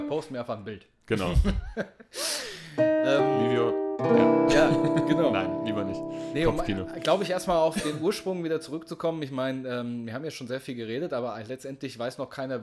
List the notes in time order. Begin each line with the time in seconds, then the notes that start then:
2.78 C#3 D#4
3.19 G4
3.99 C3
4.04 E3
4.09 A#3
4.14 D4
4.19 E4